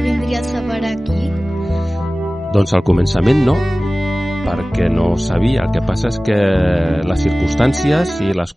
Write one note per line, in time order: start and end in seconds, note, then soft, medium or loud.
0.00 1.04 D2 medium
0.00 0.18 D3 soft
0.00 0.21 D4 medium
0.00 1.06 F#4 medium
0.00 1.06 D5 medium
0.00 1.06 A5 medium
0.18 1.06 D3 soft
0.18 0.81 B3 medium
0.80 1.12 A3 medium
1.07 1.65 E2 medium
1.07 1.37 E3 medium
1.07 1.78 G3 medium
1.07 2.88 G4 medium
1.07 2.88 E5 medium
1.07 2.88 B5 medium
1.39 1.68 E3 soft
1.69 2.86 E2 medium
1.69 1.98 E3 soft
1.99 2.88 E3 soft
2.89 3.47 G1 medium
2.89 4.70 G3 medium
2.89 3.19 G3 medium
2.89 5.60 D5 medium
2.89 4.70 B5 medium
3.21 3.50 G3 soft
3.21 3.50 G4 medium
3.50 4.68 G1 medium
3.50 3.80 G3 soft
3.50 3.80 F#4 medium
3.82 4.70 G3 soft
3.82 4.46 D4 medium
4.44 4.73 B3 medium
4.71 5.29 A1 medium
4.71 5.31 A3 medium
4.71 5.37 A3 medium
4.71 5.61 F#4 medium
4.71 6.51 A5 medium
5.03 5.61 F#4 soft
5.33 5.61 A1 medium
5.33 5.62 A3 soft
5.63 6.20 A1 medium
5.63 6.51 A3 soft
5.63 8.32 E4 medium
5.63 6.53 C#5 medium
5.94 6.52 E4 soft
6.24 6.53 C#5 soft
6.54 7.11 D2 medium
6.54 7.14 D3 medium
6.54 8.32 E5 medium
6.54 8.32 F#5 medium
6.85 7.43 A3 soft
6.85 6.99 C#4 medium
7.14 8.31 D2 medium
7.14 8.32 D3 soft
7.14 7.79 D4 medium
7.45 8.32 A3 soft
7.77 8.10 F#4 medium
8.09 8.32 E4 medium